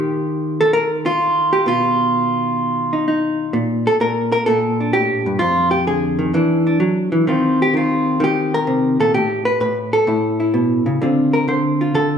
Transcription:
hollow-body jazz guitar
Already playing: D#3 F4 G4
0.61 A4
0.73 A#4
1.06 F4
1.53 G4
1.66 B2 F4
2.93 D#4
3.08 D#4
3.53 A#2
3.87 A4
4.00 A#2 A#4
4.32 A#4
4.46 A#2 A4
4.80 D4
4.93 A2 G4
5.26 G2
5.39 F2 F4
5.71 G4
5.87 D3 G#4
6.19 D#3
6.34 E3 D4
6.67 D4
6.80 F#3
7.12 E3
7.27 D#3 C4 F4
7.62 G4
7.74 D#3 F4
8.20 D#3 G4
8.54 A#4
8.67 C3
9.00 A#2 A4
9.14 A2 G4
9.45 B4
9.60 A2 B4
9.93 A4
10.07 A2 E4
10.40 E4
10.54 B2
10.86 C#3
11.02 D3 C4 F4
11.33 A#4
11.48 D3 C5
11.81 F4
11.95 D3 A4

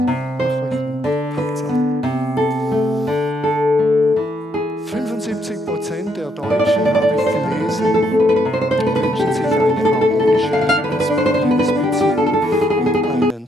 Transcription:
nylon-string guitar
0.07 C3
0.39 C5
0.71 C4
1.04 D3
1.38 B4
1.69 B3
2.03 C3
2.37 A4
2.71 A3
3.07 D3
3.44 A4
3.79 A3
4.16 E3
4.54 G#4
4.92 G#3
5.31 G#3
5.67 G#4
6.06 G#3
6.43 A2
6.50 D5
6.59 D5
6.67 D5
6.75 A3
6.85 D5
6.95 D5
7.02 D5
7.11 A3
7.18 C5
7.26 C5
7.34 C5
7.43 F3
7.52 B4
7.60 B4
7.69 B4
7.78 A3
7.85 A4
7.94 A4
8.02 A4
8.11 C4
8.20 B4
8.29 B4
8.36 B4
8.45 C3
8.53 C5
8.61 C5
8.71 C5
8.78 A3
8.87 B4
8.96 B4
9.03 B4
9.13 A3
9.19 G4
9.27 G4
9.35 G4
9.44 D4
9.51 A4
9.60 A4
9.69 A4
9.77 A3
9.85 A4
9.93 A4
10.01 A4
10.10 E4
10.19 A4
10.27 A4
10.34 A4
10.43 D3
10.53 F5
10.61 F5
10.69 F5
10.77 D4
10.84 B4
10.92 B4
11.00 B4
11.09 D4
11.18 C5
11.26 C5
11.34 C5
11.42 B3
11.51 B4
11.59 B4
11.68 B4
11.76 D4
11.84 G4
11.92 G4
12.01 G4
12.09 F4
12.18 A4
12.26 A4
12.33 A4
12.42 E3
12.52 G#4
12.61 G#4
12.70 G#4
12.77 B3
12.86 G#4
12.94 G#4
13.03 G#4
13.13 B3
13.22 G#4

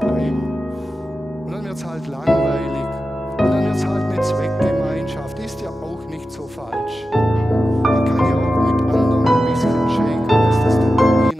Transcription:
grand piano
0.01 D#2 G#3 C4 F#4 D#5
2.27 C#2 G#3 C#4 E4 E5
3.39 G#1 G#3 C4 F#4 D#5
4.18 C5
4.59 C#2 G#3 C#4 E4 C#5
6.73 G#4 G#5
7.12 A0 A1 A4 A5
7.50 A3 C4 E4
7.85 A3 C4 E4 D5 D6
8.19 A0 A1 C5 C6
8.56 A3 C4 E4
8.93 A3 C4 E4
9.24 E1 E2 B4 B5
9.63 G#3 D4 E4
9.97 G#3 D4 E4
10.29 A0 A1 A4 A5
10.65 A3 C4 E4
10.98 A3 C4 E4 C5 C6

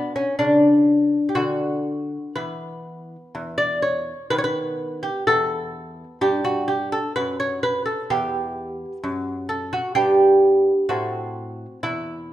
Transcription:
lute
Already playing: B2 B3
0.16 C#4
0.39 C#3 D4
1.29 G4
1.35 D3 F#4
2.35 E3 B3 B4
3.35 E2
3.58 D5
3.82 C#5
4.30 D#3 B3 B4
4.38 C#5
4.44 B4
5.03 G4
5.27 E2 B3 A4
6.21 G2 G4
6.45 F#4
6.68 G4
6.92 A4
7.16 F#2 B4
7.40 C#5
7.63 B4
7.86 A4
8.10 E2 B3 G4
9.04 F#2
9.49 A4
9.73 F#4
9.95 G2 B3 G4
10.89 A2 C4 F#4
11.83 E2 E4

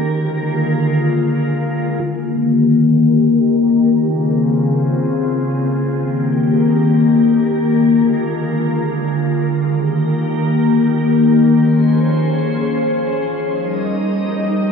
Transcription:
ambient pad
Already playing: A#4
0.09 D3 G#3 F4
2.00 D#3 A#3 G4 A#4
3.90 C#3 C4 F4 G#4
5.81 D#3 A#3 G4 A#4
7.71 D3 G#3 F4
9.62 D#3 A#3 G4 A#4
11.52 F3 C#4 G#4 C5
13.43 G3 D#4 A#4 D#5

